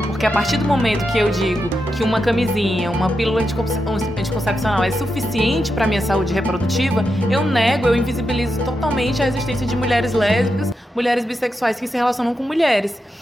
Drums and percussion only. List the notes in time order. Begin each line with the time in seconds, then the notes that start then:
0.03 high bongo, high conga, high timbale, claves
0.18 high conga
0.34 high bongo, high conga, high timbale
0.49 high conga, low conga, high timbale, claves
0.64 high bongo, high conga, low conga
0.80 high conga, high timbale
0.94 high bongo, low bongo, high conga, high timbale, claves
1.10 high conga
1.25 high bongo, high conga, high timbale
1.41 high conga, high timbale
1.56 high bongo, high conga, claves
1.71 high bongo, high conga, high timbale
1.86 high bongo, high conga, low timbale
2.02 high bongo, high conga, low timbale, claves
2.17 high bongo, low bongo, high conga
2.32 high bongo, low conga, low timbale
2.48 cowbell, low agogo, claves
2.63 high conga
2.79 cowbell, high conga, low agogo
2.94 high conga, low conga, low agogo, claves
3.09 cowbell
3.24 high conga
3.39 cowbell, high conga, low agogo, claves
3.55 high conga
3.70 cowbell, high conga, low agogo
3.86 high conga
4.01 cowbell, high conga, low agogo, claves
4.16 cowbell, high conga
4.32 cowbell, high conga, low agogo
4.47 high conga, low agogo, claves
4.62 cowbell, high conga
4.77 cowbell, high conga, low agogo
4.92 cowbell, low agogo, claves
5.08 high conga
5.23 cowbell, high conga, low agogo
5.38 high conga, low conga, low agogo, claves
5.53 cowbell, high conga
5.69 high conga
5.83 cowbell, high conga, low timbale, low agogo, claves
6.00 high conga
6.14 cowbell, high conga, low agogo
6.30 high conga
6.44 cowbell, high conga, low agogo, claves
6.60 cowbell, high conga
6.75 cowbell, low agogo
6.91 low conga, low agogo, claves
7.05 cowbell, low conga
7.21 cowbell, low conga, low agogo
7.37 cowbell, low agogo, claves
7.53 high conga
7.67 cowbell, high conga, low agogo
7.83 high conga, low conga, low agogo, claves
7.98 cowbell
8.15 high conga
8.29 cowbell, high conga, low agogo, claves
8.45 high conga
8.59 cowbell, high conga, low agogo
8.76 high conga
8.90 cowbell, high conga, low agogo, claves
9.06 cowbell, high conga
9.22 cowbell, high conga, low agogo
9.37 high conga, low agogo, claves
9.52 cowbell, high conga, low timbale
9.68 cowbell, high conga, low agogo
9.83 cowbell, high conga, low agogo, claves
9.99 high conga
10.14 cowbell, high conga, low agogo
10.29 high conga, low conga, low agogo, claves
10.45 cowbell
10.61 high conga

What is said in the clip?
Porque a partir do momento que eu digo que uma camisinha, uma pílula anticoncepcional é suficiente para minha saúde reprodutiva, eu nego, eu invisibilizo totalmente a existência de mulheres lésbicas, mulheres bissexuais que se relacionam com mulheres.